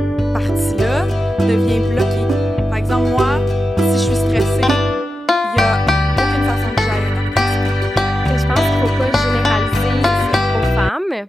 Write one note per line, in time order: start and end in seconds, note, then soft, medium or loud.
0.00 0.79 D3 medium
0.00 3.19 G3 medium
0.00 0.48 D4 medium
0.00 0.76 D4 medium
0.00 0.48 G4 medium
0.00 0.17 B4 medium
0.18 0.70 G1 medium
0.18 0.76 B4 medium
0.49 0.79 E4 medium
0.49 0.76 G4 medium
0.78 1.30 G1 medium
0.78 1.07 G3 medium
0.78 1.08 B3 medium
0.78 1.09 E4 medium
0.78 1.38 G4 medium
0.78 1.10 G4 medium
1.08 1.38 G3 medium
1.08 1.39 B3 medium
1.08 1.40 E4 medium
1.08 1.41 G4 medium
1.38 1.64 G2 medium
1.38 1.66 G3 medium
1.38 1.68 B3 medium
1.38 1.98 E4 medium
1.38 1.69 E4 medium
1.38 1.70 G4 medium
1.68 1.94 G1 medium
1.68 1.84 G3 medium
1.68 1.85 B3 medium
1.68 1.84 E4 medium
1.68 1.82 G4 medium
1.83 1.99 B3 soft
1.83 2.00 E4 soft
1.83 1.99 G4 soft
1.98 2.49 G1 loud
1.98 2.15 G3 medium
1.98 2.15 B3 medium
1.98 2.14 E4 medium
1.98 2.29 G4 loud
1.98 2.13 G4 loud
2.14 2.29 B3 soft
2.14 2.30 E4 soft
2.14 2.29 G4 medium
2.29 2.87 G3 medium
2.29 2.89 B3 medium
2.29 2.88 D4 medium
2.29 2.90 E4 medium
2.29 2.91 G4 medium
2.58 3.09 G1 loud
2.89 3.04 G3 medium
2.89 3.05 B3 medium
2.89 3.19 E4 medium
2.89 3.05 E4 medium
2.89 3.04 G4 medium
3.05 3.19 B3 medium
3.05 3.19 E4 medium
3.05 3.19 G4 medium
3.18 3.69 G1 loud
3.18 3.46 G3 medium
3.18 3.48 B3 medium
3.18 3.49 E4 medium
3.18 3.78 G4 medium
3.18 3.49 G4 medium
3.47 3.76 G3 medium
3.47 3.77 B3 medium
3.47 3.78 E4 medium
3.47 3.78 G4 medium
3.77 4.03 G2 medium
3.77 4.07 G3 medium
3.77 4.09 B3 medium
3.77 4.38 E4 medium
3.77 4.09 E4 medium
3.77 4.09 G4 medium
4.07 4.33 G1 medium
4.07 4.24 G3 medium
4.07 4.25 B3 medium
4.07 4.23 E4 medium
4.12 4.22 G4 medium
4.23 4.39 B3 soft
4.23 4.39 E4 medium
4.23 4.39 G4 medium
4.36 4.88 G1 loud
4.36 4.54 G3 medium
4.36 4.68 G4 medium
4.41 4.55 B3 loud
4.41 4.54 E4 loud
4.41 4.52 G4 loud
4.53 4.68 B3 soft
4.53 4.70 E4 medium
4.53 4.69 G4 medium
4.63 4.69 C4 medium
4.68 4.99 G3 medium
4.68 4.99 B3 medium
4.68 5.27 D4 medium
4.68 5.31 D4 medium
4.68 5.00 E4 medium
4.68 5.00 G4 medium
5.29 5.60 F4 medium
5.57 5.83 G1 loud
5.57 5.88 G2 medium
5.57 5.88 D3 medium
5.57 5.86 G3 medium
5.57 5.87 B3 medium
5.57 5.89 D4 medium
5.57 5.87 G4 medium
5.57 10.89 G4 medium
5.57 5.89 G4 medium
5.57 10.89 B4 medium
5.57 10.31 D5 medium
5.57 10.89 B5 medium
5.87 6.13 D2 loud
5.87 6.17 G3 medium
5.87 6.17 B3 medium
5.87 6.18 D4 medium
5.87 6.16 G4 medium
5.87 6.19 G4 medium
6.16 6.67 G1 loud
6.16 6.47 G2 medium
6.16 6.48 D3 medium
6.16 6.45 G3 medium
6.16 6.46 B3 medium
6.16 6.48 D4 medium
6.16 6.77 G4 medium
6.16 6.49 G4 medium
6.46 6.62 G3 medium
6.46 6.63 B3 medium
6.46 6.62 D4 medium
6.46 6.60 G4 medium
6.62 6.94 G3 soft
6.62 6.93 B3 soft
6.62 6.92 D4 soft
6.62 6.91 G4 medium
6.77 7.28 G1 loud
6.77 7.33 A4 medium
6.92 7.36 G3 soft
6.92 7.36 B3 soft
6.92 7.37 D4 medium
6.92 7.37 G4 medium
7.36 7.87 G1 loud
7.36 7.67 G2 medium
7.36 7.67 D3 medium
7.36 7.64 G3 medium
7.36 7.65 B3 medium
7.36 7.67 D4 medium
7.36 7.96 G4 loud
7.36 7.68 G4 loud
7.65 7.81 G3 medium
7.65 7.82 B3 medium
7.65 7.81 D4 medium
7.65 7.81 G4 medium
7.82 7.96 G3 soft
7.82 7.97 B3 medium
7.82 7.97 D4 medium
7.82 7.97 G4 medium
7.96 8.21 G1 loud
7.96 8.26 G2 medium
7.96 8.27 D3 medium
7.96 8.24 G3 medium
7.96 8.25 B3 medium
7.96 8.27 D4 medium
7.96 8.58 G4 medium
7.96 8.27 G4 medium
8.25 8.51 D2 loud
8.25 8.55 G3 medium
8.25 8.56 B3 medium
8.25 8.56 D4 medium
8.25 8.57 G4 medium
8.55 9.06 G1 loud
8.55 8.86 G2 medium
8.55 8.86 D3 medium
8.55 8.84 G3 medium
8.55 8.85 B3 medium
8.55 8.86 D4 medium
8.55 9.18 E4 loud
8.55 8.87 G4 medium
8.85 9.01 G3 medium
8.85 9.01 B3 medium
8.85 9.01 D4 medium
8.85 8.99 G4 medium
9.01 9.32 G3 soft
9.01 9.32 B3 soft
9.01 9.30 D4 soft
9.01 9.29 G4 medium
9.14 9.65 G1 loud
9.14 9.44 D4 loud
9.30 9.73 G3 soft
9.30 9.74 B3 soft
9.30 9.74 D4 soft
9.30 9.75 G4 medium
9.45 10.06 D4 medium
9.73 10.24 G1 loud
9.73 10.04 G2 medium
9.73 10.04 D3 medium
9.73 10.02 G3 medium
9.73 10.03 B3 medium
9.73 10.05 D4 loud
9.73 10.05 G4 loud
10.03 10.19 G3 medium
10.03 10.19 B3 medium
10.03 10.19 D4 medium
10.03 10.35 F4 loud
10.03 10.17 G4 medium
10.18 10.32 G3 medium
10.18 10.33 B3 medium
10.18 10.35 D4 medium
10.18 10.34 G4 medium
10.33 10.59 G1 loud
10.33 10.61 G3 medium
10.33 10.63 B3 medium
10.33 10.64 E4 loud
10.33 10.89 G4 loud
10.33 10.65 G4 loud
10.33 10.89 E5 medium
10.62 10.88 B1 loud
10.62 10.89 G3 medium
10.62 10.89 B3 medium
10.62 10.89 E4 medium
10.62 10.89 G4 medium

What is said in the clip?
partie-là devient bloquée. Par exemple, moi, si je suis stressée, il y a aucune façon que j'aille un orgasme. Ben, je pense qu'il faut pas généraliser aux femmes.